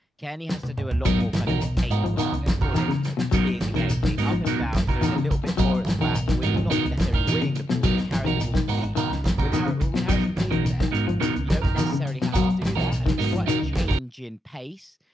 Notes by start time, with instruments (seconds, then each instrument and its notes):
0.49 snare
0.63 high tom
0.78 mid tom
0.91 floor tom
1.05 fingered electric bass G#1, clean electric guitar F#3 B3 D#4 F#4 A#4, kick, closed hi-hat, high conga, low conga, shekere
1.20 muted clean electric guitar stroke, closed hi-hat
1.33 fingered electric bass G#1, muted clean electric guitar stroke, snare, closed hi-hat, high conga, shekere
1.47 fingered electric bass B1, clean electric guitar D#3 D#4 F#4 A#4, closed hi-hat, high conga
1.61 muted clean electric guitar stroke, closed hi-hat, high conga, shekere
1.77 kick, snare, closed hi-hat
1.90 fingered electric bass G#2, clean electric guitar B3 D#4 F#4 A#4, closed hi-hat, shekere
2.04 fingered electric bass G#1, clean electric guitar F3, muted clean electric guitar stroke, closed hi-hat
2.17 clean electric guitar D#3 B3 D#4 F#4 A#4, closed hi-hat, high conga, shekere
2.32 fingered electric bass C#2, muted clean electric guitar stroke, closed hi-hat
2.46 fingered electric bass F#1, muted clean electric guitar stroke, kick, snare, closed hi-hat, high conga, shekere
2.61 clean electric guitar D#4 F#4 A#4, kick, low conga
2.74 clean electric guitar D#3 B3 D#4 F#4 A#4, closed hi-hat, high conga, shekere
2.88 clean electric guitar C#3, muted clean electric guitar stroke, snare, closed hi-hat
3.03 muted clean electric guitar stroke, snare, closed hi-hat, shekere
3.17 clean electric guitar B2, snare
3.31 clean electric guitar F#3 B3 D#4 F#4 A#4, kick, closed hi-hat, high conga, low conga, shekere
3.47 muted clean electric guitar stroke, closed hi-hat
3.60 fingered electric bass G#1, muted clean electric guitar stroke, snare, closed hi-hat, high conga, shekere
3.74 fingered electric bass B1, clean electric guitar D#3 D#4 F#4 A#4, snare, closed hi-hat, high conga
3.89 muted clean electric guitar stroke, closed hi-hat, high conga, shekere
4.03 clean electric guitar D#3, kick, snare
4.17 fingered electric bass G#2, clean electric guitar B3 D#4 F#4 A#4, open hi-hat, shekere
4.31 fingered electric bass G#1, clean electric guitar F3, muted clean electric guitar stroke, closed hi-hat
4.45 clean electric guitar D#3 B3 D#4 F#4 A#4, closed hi-hat, shekere
4.60 fingered electric bass C#2, muted clean electric guitar stroke
4.73 fingered electric bass F#1, muted clean electric guitar stroke, kick, snare, closed hi-hat, high conga, shekere
4.87 clean electric guitar D#4 F#4 A#4, kick, closed hi-hat, low conga
5.01 clean electric guitar D#3 B3 D#4 F#4 A#4, closed hi-hat, high conga, shekere
5.16 clean electric guitar C#3, muted clean electric guitar stroke, closed hi-hat
5.31 muted clean electric guitar stroke, kick, closed hi-hat, shekere
5.44 muted clean electric guitar stroke, snare, closed hi-hat
5.57 clean electric guitar F#3 B3 D#4 F#4 A#4, kick, closed hi-hat, high conga, low conga, shekere
5.72 muted clean electric guitar stroke, closed hi-hat
5.85 fingered electric bass G#1, muted clean electric guitar stroke, snare, closed hi-hat, high conga, shekere
5.99 fingered electric bass B1, clean electric guitar D#3 D#4 F#4 A#4, closed hi-hat, high conga
6.13 muted clean electric guitar stroke, closed hi-hat, high conga, shekere
6.28 clean electric guitar D#3, kick, snare, closed hi-hat
6.42 fingered electric bass G#2, clean electric guitar B3 D#4 F#4 A#4, closed hi-hat, high conga, shekere
6.54 fingered electric bass G#1, clean electric guitar F3, muted clean electric guitar stroke, closed hi-hat, low conga
6.70 clean electric guitar D#3 B3 D#4 F#4 A#4, closed hi-hat, shekere
6.85 fingered electric bass C#2, muted clean electric guitar stroke, closed hi-hat
6.98 fingered electric bass F#1, muted clean electric guitar stroke, kick, snare, closed hi-hat, high conga, shekere
7.13 clean electric guitar D#4 A#4, kick, low conga
7.27 clean electric guitar B3 D#4 F#4 A#4, closed hi-hat, high conga, shekere
7.42 clean electric guitar C#3, muted clean electric guitar stroke, closed hi-hat
7.55 muted clean electric guitar stroke, closed hi-hat, shekere
7.69 clean electric guitar B2, snare
7.83 clean electric guitar F#3 B3 D#4 F#4 A#4, kick, closed hi-hat, high conga, low conga, shekere
7.98 muted clean electric guitar stroke, snare, closed hi-hat
8.11 fingered electric bass G#1, muted clean electric guitar stroke, snare, closed hi-hat, high conga, shekere
8.25 fingered electric bass B1, clean electric guitar D#3 D#4 F#4 A#4, closed hi-hat, high conga
8.40 muted clean electric guitar stroke, closed hi-hat, high conga, shekere
8.54 clean electric guitar D#3, kick, snare
8.68 fingered electric bass G#2, clean electric guitar B3 D#4 F#4 A#4, open hi-hat, shekere
8.83 fingered electric bass G#1, muted clean electric guitar stroke, closed hi-hat
8.95 clean electric guitar D#3 B3 D#4 F#4 A#4, closed hi-hat, high conga, shekere
9.10 fingered electric bass C#2, muted clean electric guitar stroke, snare
9.24 fingered electric bass F#1, muted clean electric guitar stroke, kick, snare, closed hi-hat, high conga, shekere
9.38 clean electric guitar D#4 F#4 A#4, kick, closed hi-hat, low conga
9.52 clean electric guitar D#3 B3 D#4 F#4, closed hi-hat, high conga, shekere
9.66 clean electric guitar C#3, muted clean electric guitar stroke, closed hi-hat
9.80 muted clean electric guitar stroke, kick, closed hi-hat, shekere
9.94 clean electric guitar B2, snare, closed hi-hat
10.08 clean electric guitar F#3 B3 D#4 F#4 A#4, kick, closed hi-hat, high conga, low conga, shekere
10.23 muted clean electric guitar stroke, closed hi-hat
10.37 fingered electric bass G#1, muted clean electric guitar stroke, snare, closed hi-hat, high conga, shekere
10.51 fingered electric bass B1, clean electric guitar D#3 D#4 F#4 A#4, closed hi-hat, high conga
10.65 muted clean electric guitar stroke, closed hi-hat, high conga, shekere
10.80 clean electric guitar D#3, kick, snare, closed hi-hat
10.92 fingered electric bass G#2, clean electric guitar B3 D#4 F#4 A#4, closed hi-hat, shekere
11.07 fingered electric bass G#1, clean electric guitar F3, muted clean electric guitar stroke, closed hi-hat
11.20 clean electric guitar D#3 B3 D#4 F#4 A#4, closed hi-hat, high conga, shekere
11.34 fingered electric bass C#2, muted clean electric guitar stroke, closed hi-hat
11.48 fingered electric bass F#1, muted clean electric guitar stroke, kick, snare, closed hi-hat, high conga, shekere
11.62 clean electric guitar D#4 A#4, kick, snare, low conga
11.76 clean electric guitar D#3 B3 D#4 F#4 A#4, closed hi-hat, high conga, shekere
11.90 clean electric guitar C#3, muted clean electric guitar stroke, closed hi-hat
12.05 muted clean electric guitar stroke, closed hi-hat, shekere
12.22 clean electric guitar B2, snare
12.33 clean electric guitar F#3 B3 F#4 A#4, muted clean electric guitar stroke, kick, closed hi-hat, high conga, low conga, shekere
12.48 muted clean electric guitar stroke, closed hi-hat
12.62 fingered electric bass G#1, muted clean electric guitar stroke, snare, closed hi-hat, high conga, shekere
12.75 fingered electric bass B1, clean electric guitar D#4 F#4 A#4, muted clean electric guitar stroke, closed hi-hat, high conga
12.80 snare
12.90 muted clean electric guitar stroke, high conga, shekere
12.94 closed hi-hat
13.06 clean electric guitar D#3, kick, snare
13.18 fingered electric bass G#2, clean electric guitar B3 D#4 F#4 A#4, open hi-hat, shekere
13.22 snare
13.32 fingered electric bass G#1, clean electric guitar F3, muted clean electric guitar stroke, closed hi-hat
13.47 clean electric guitar D#3 D#4 F#4 A#4, muted clean electric guitar stroke, closed hi-hat, high conga, shekere
13.60 fingered electric bass C#2, muted clean electric guitar stroke
13.73 fingered electric bass F#1, muted clean electric guitar stroke, kick, snare, closed hi-hat, high conga, shekere
13.88 clean electric guitar D#4 F#4 A#4, kick, closed hi-hat, low conga
13.92 snare